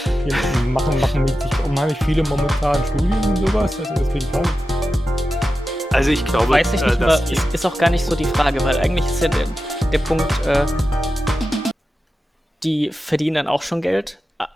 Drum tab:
HH |x---o-x-x---o-x-x---o-x-x-x-o-x-|x-x-o-x-x-o-o-x-x---o-x-x-x-o-x-|x---o-x-x---o-x-x---o-x-x-x-o-x-|x---o-x-x-o-o-x-x---o-x-x-x-o-x-|
TB |x---x---x---x---x---x---x---x---|x---x---x---x---x-x---x-x---x---|x---x---x---x---x---x---x---x---|x-x---x-x---x---x---x---x---x---|
SH |--------------------------------|--------------------------------|x-x---x-x-x---x-x-x---x-x-x---x-|x-x---x-x-x---x-x-x---x-x-x---x-|
CP |--------x---------------x-------|----x---x---------------x-------|--------x---------------x-------|----x---x---------------x-------|
SD |--o-----o---------------o-------|--o---o-o---o-----o-----o-------|--o-----o---------------o---o---|--o-----o---------o-----o-------|
BD |o-------o-------o-------o-------|o-------o-------o-------o-------|o-------o-------o-------o-------|o-------o-------o-------o-------|

HH |x---o-x-x---o-x-x---o-x-x-x-o-x-|x-x-o-x-x-o-o-x-x---o-x-x-x-o-x-|
TB |x---x---x---x---x---x---x---xxxx|x-x---x-x---x---x---x---x---x-x-|
SH |x-x---x-x-x---x-x-x---x-x-x---x-|x-x---x-x-x---x-x-x---x-x-x---x-|
CP |--------x---------------x-------|----x---x---------------x-------|
SD |--o-----o---------------o---oooo|--o-----o---------o-----o-o-o-o-|
BD |o-------o-------o-------o-------|o-------o-------o-------o-------|